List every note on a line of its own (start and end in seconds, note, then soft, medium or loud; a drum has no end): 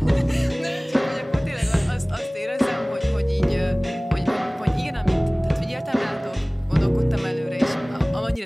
0.00 3.35 D#3 medium
0.00 0.11 F#3 medium
0.00 0.12 D#4 medium
0.00 0.11 E4 medium
0.00 0.12 G#4 medium
0.05 3.37 B3 medium
0.05 3.38 C#4 medium
0.09 0.48 B1 loud
0.09 3.40 C#5 medium
0.09 kick loud
0.09 closed hi-hat medium
0.50 0.90 B4 medium
0.50 closed hi-hat medium
0.88 0.93 C5 medium
0.93 1.36 C#5 medium
0.93 snare loud
0.93 closed hi-hat medium
1.34 2.14 D#5 medium
1.34 kick loud
1.34 closed hi-hat medium
1.62 1.75 A#1 medium
1.74 2.13 F#1 loud
1.74 kick loud
1.74 closed hi-hat medium
2.16 3.04 C#5 medium
2.16 closed hi-hat medium
2.59 snare loud
2.59 closed hi-hat medium
3.00 3.40 C#2 medium
3.00 3.45 A#4 medium
3.00 closed hi-hat medium
3.39 5.04 F#3 medium
3.39 5.06 A#3 medium
3.39 kick loud
3.39 closed hi-hat medium
3.44 3.81 F#1 loud
3.44 5.07 F3 soft
3.44 3.86 C#5 medium
3.48 5.09 G#4 medium
3.83 4.28 F5 loud
3.83 closed hi-hat medium
4.11 kick medium
4.25 5.04 F#5 loud
4.25 snare loud
4.25 closed hi-hat medium
4.67 kick medium
4.67 closed hi-hat medium
4.96 5.08 F1 medium
5.05 5.47 E1 loud
5.05 6.71 F#3 medium
5.05 6.72 F#4 medium
5.05 5.10 F#5 medium
5.05 kick medium
5.05 closed hi-hat medium
5.11 6.74 E4 medium
5.11 6.76 G#4 medium
5.11 6.32 E5 medium
5.50 kick medium
5.50 closed hi-hat medium
5.92 snare loud
5.92 closed hi-hat medium
6.33 6.73 F#1 medium
6.33 closed hi-hat medium
6.72 8.36 B2 medium
6.72 8.36 D#3 medium
6.72 closed hi-hat medium
6.76 7.15 B1 loud
6.76 8.36 C#4 medium
6.76 7.41 A#4 medium
6.76 kick loud
6.82 8.36 F#4 medium
7.17 closed hi-hat medium
7.46 7.53 C#5 medium
7.59 8.04 D#5 loud
7.59 snare loud
7.59 closed hi-hat medium
8.01 8.36 C#5 loud
8.01 kick medium
8.01 closed hi-hat medium
8.29 8.36 A#1 medium